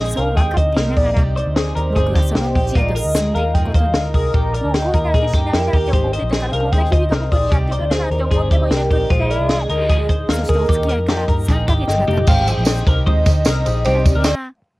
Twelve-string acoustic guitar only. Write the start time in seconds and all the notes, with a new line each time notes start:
Already playing: G#3 C4 D#4
0.00 G4
0.17 C4 D#4 G4
0.37 G#3 C4 D#4 G4
0.56 C4 D#4 G4
0.77 G#3 C4 D#4 G4
0.96 C4 D#4 G4
1.17 C3 G3 C4 D#4 G4 D5
1.37 C4 D#4 G4 D5
1.56 C4 D#4 G4 D5
1.76 C4 D#4 G4 D5
1.96 C3 G3 C4 D#4 G4 D5
2.16 C4 D#4 G4 D5
2.38 G4 D5
2.55 C4 D#4 G4 D5
2.75 A#2 D#3 G#3 D#4 F4 A#4
2.95 G#3 D#4 F4 A#4
3.15 G#3 D#4 F4 A#4
3.35 G#3 D#4 F4 A#4
3.55 A#2 D#3 G#3 D#4 F4 A#4
3.75 G#3 D#4 F4 A#4
3.95 G#3 D#4 F4 A#4
4.14 G#3 D#4 F4 A#4
4.33 A#2 D#3 A#3 D#4 G4 A#4
4.53 A#3 D#4 G4 A#4
4.73 A#3 G4 A#4
4.93 A#3 D#4 G4 A#4
5.13 A#2 D#3 A#3 D#4 G4 A#4
5.33 A#3 D#4 G4 A#4
5.53 A#3 D#4 G4 A#4
5.73 A#3 D#4 G4 A#4
5.93 G#3 C4 D#4 G4 C5
6.13 D#4 G4 C5
6.33 C4 D#4 G4 C5
6.53 D#4 G4 C5
6.72 G#3 C4 D#4 G4 C5
6.92 D#4 G4 C5
7.11 C4 D#4 G4 C5
7.32 D#4 G4 C5
7.51 C3 G3 C4 D#4 G4 D5
7.71 C4 D#4 G4 D5
7.91 C4 D#4 G4 D5
8.12 C4 D#4 G4 D5
8.32 C3 G3 C4 D#4 G4 D5
8.51 C4 D#4 G4 D5
8.71 C4 D#4 G4 D5
8.91 C4 D#4 G4 D5
9.10 A#2 F3 G#3 D#4 G#4
9.30 G#3 D#4 G#4
9.51 F3 G#3 D#4 G#4
9.70 G#3 D#4 G#4
9.90 A#2 F3 G#3 D#4 G#4
10.09 G#3 D#4 G#4
10.29 F3 G#3 D#4 G#4
10.49 G#3 D#4 G#4
10.68 D#3 A#3 D#4 G4
10.88 A#3 D#4 G4
11.08 D#3 A#3 D#4 G4
11.28 A#3 D#4 G4
11.49 D#3 A#3 D#4 G4
11.68 A#3 D#4 G4
11.88 D#3 A#3 D#4 G4
12.07 A#3 D#4 G4
12.27 G#3 C4 D#4 G4 C5
12.46 D#4 G4 C5
12.67 C4 D#4 G4 C5
12.87 D#4 G4 C5
13.06 G#3 C4 D#4 G4 C5
13.26 D#4 G4 C5
13.45 C4 D#4 G4 C5
13.65 D#4 G4 C5
13.84 C3 G3 C4 D#4 G4 D5
14.04 C4 D#4 G4 D5
14.24 C4 D#4 G4 D5